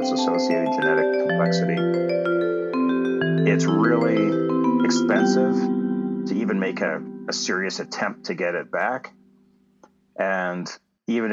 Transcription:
marimba
Already playing: C5
0.02 G5
0.18 A5
0.34 C5
0.51 E5
0.66 A5
0.82 G4
0.98 D5
1.14 D5
1.30 F3
1.46 B4
1.77 F4
1.94 C5
2.09 D5
2.25 F4
2.41 A4
2.74 C4
2.89 G4
3.05 G4
3.21 E3
3.38 A4
3.68 E4
3.84 B4
4.01 C5
4.17 E4
4.32 G4
4.49 C4
4.64 B3
4.80 F4
4.96 F4
5.12 G3 G4
5.20 G5

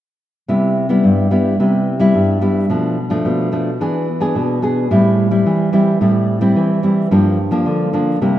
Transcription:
nylon-string guitar
0.48 C3 G3 B3 E4
0.89 G3 B3 E4
1.04 G2
1.31 G3 B3 E4
1.60 C3 G3 B3 E4
2.00 G3 B3 E4
2.15 G2
2.41 G3 B3 E4
2.70 B2 F3 A3 D4
3.10 F3 A3 D4
3.25 B2
3.52 F3 A3 D4
3.81 E3 B3 D4 G#4
4.21 B3 D4 G#4
4.35 B2
4.62 B3 D4 G#4
4.91 A2 G3 C4 E4
5.31 G3 C4 E4
5.46 E3
5.73 G3 C4 E4
6.01 A2 G3 C4 E4
6.41 G3 C4 E4
6.56 E3
6.83 G3 C4 E4
7.11 G2 F3 A#3 D4
7.51 F3 A#3 D4
7.66 D3
7.93 F3 A#3 D4
8.21 C3 G3 A#3 E4

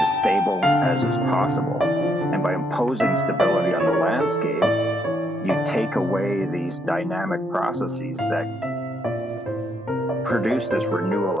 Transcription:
grand piano
Already playing: C#3 A5
0.23 G5
0.63 D3 F5
0.82 C3
1.02 A#2
1.22 C3
1.41 D3
1.81 E3 D5
2.01 F3
2.21 D3
3.00 C#3 E5
3.40 F3 D5
3.80 E3 C#5
3.87 A#4
3.93 C#5
4.20 A4
4.62 A2 D5
5.04 E3 C#5
5.49 D3 D5
5.94 C3
6.39 D3
6.84 E3
7.28 F3
7.74 C3
8.19 A2 F5
8.62 C3 E5
9.04 A#2 D5
9.46 A2 C5
9.87 C3 A#4
10.09 D5
10.29 A#2 C5
10.51 D5
10.71 A2 C5
10.91 A4
11.11 A#4

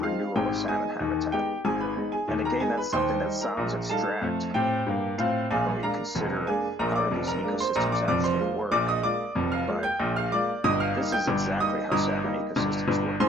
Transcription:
grand piano
0.03 G#3 C4 D#4 F4 F5
0.36 G#1 G#2 G4 G5
0.68 G#3 B3 D#4 G#4 D#5 G#5
1.00 D#2 D#3
1.32 G#3 B3 D#4 G4 G5
1.65 G#1 G#2 G#4 G#5
1.81 B4 B5
1.96 G#3 B3 D#4
2.12 G#4 G#5
2.28 D#2 D#3
2.45 A#4 A#5
2.60 G#3 B3 D#4 G#4 G#5
2.77 B4 B5
2.93 D#2 D#3 C5 G5 C6
3.25 G3 D#4
3.41 A#4 A#5
3.57 A#1 A#2
3.90 G3 D#4 A4 F5 A5
4.21 F2 A3
4.54 A2 C4 G4 G5
4.86 G2 A#3
5.18 A2 C4 F4 F5
5.51 A#1 A#2 G#4 F5 G#5
5.83 G#3 A#3 D4 A#4 F5 A#5
6.15 F1 F2
6.47 G#3 A#3 D4 G#4 G#5
6.79 A#1 A#2 A#4 A#5
6.95 D5 D6
7.11 F1 F2
7.27 A#4 A#5
7.44 G#3 A#3 D4
7.60 C5 C6
7.75 A#1 A#2 A#4 A#5
7.92 D5 D6
8.08 F1 F2 D5 D6
8.24 C5 C6
8.40 G#3 A#3 F4
8.71 A#1 A#2 D5 D6
8.88 D#5 D#6
9.03 G#3 A#3 F4 D5 D6
9.35 F1 F2
9.52 F5 F6
9.68 G#3 A#3 F4
9.83 G5 G6
9.99 A#1 A#2
10.16 F5 F6
10.32 G#3 A#3 F4 D5 D6
10.64 G1 G2 D#5 D#6
10.80 F5 F6
10.96 G3 A#3 D#4
11.12 G5 G6
11.28 G1 G2
11.60 G3 A#3 D#4 D#5 D#6
11.92 G1 G2 D#5 A#5 D#6
12.24 G3 A#3 D#4
12.56 G1 G2
12.88 G1 G2
13.20 G#1 G#2 C5 G#5 C6

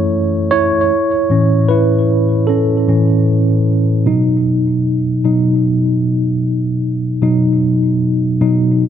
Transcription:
tine electric piano
Already playing: F#2 E3 A3 C#4 E4 A4 C#5
0.51 E4 C#5
1.30 A2 E3 C#4
1.69 E4 B4
2.47 C#4 A4
2.88 A2 E3 C#4
4.06 B2 F#3 D#4
5.24 B2 F#3 D#4
7.22 B2 F#3 D#4
8.41 B2 F#3 D#4

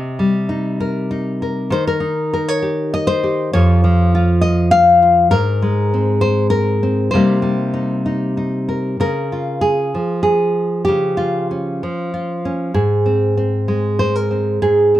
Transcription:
nylon-string guitar
Already playing: C3 D#5
0.19 G3
0.49 D#4
0.80 A#4
1.11 D#4
1.42 A#4
1.70 D#3 C5
1.87 A#4
2.00 D#4
2.34 A#4
2.48 C#5
2.62 G4
2.94 D#5
3.07 C5
3.23 G4
3.53 F2 F3 F4 C#5
3.84 F3
4.15 F4
4.41 D#5
4.71 F5
5.02 F4
5.31 G#2 A#4
5.62 G#3
5.94 C4
6.21 C5
6.50 A#4
6.83 C4
7.11 C3 G3 C5
7.15 A#3 D#4
7.42 G3
7.74 D#4
8.06 D#4
8.37 D#4
8.69 A#4
9.00 C#3 A#4
9.32 F4
9.61 G#4
9.95 F3
10.23 G#4
10.85 C#3 G4
11.17 F4
11.51 C#4
11.83 F3
12.14 F4
12.45 C#4
12.74 G#2 G#4
13.06 C4
13.37 C4
13.68 G#3
13.99 C5
14.15 A#4
14.31 C4
14.62 G#2 G#4
14.95 C4

